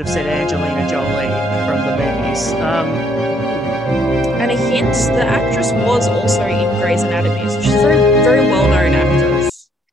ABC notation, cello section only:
X:1
M:4/4
L:1/8
Q:1/4=126
K:Fm
V:1 name="Cello section" clef=bass
F,, F,, F,, F,, A,, A,, A,, A,, | B,, B,, B,, B,, B,, B,, B,, B,, | C, C, C, C, B,, B,, B,, B,, | A,, A,, A,, A,, A,, A,, A,, A,, |
[K:Ab] C, C, C, C, D, D, D, D, |]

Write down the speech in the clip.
have said Angelina Jolie from the movies. Um, ooh. And a hint, the actress was also in Grey's Anatomy, so she's a very, very well-known actress.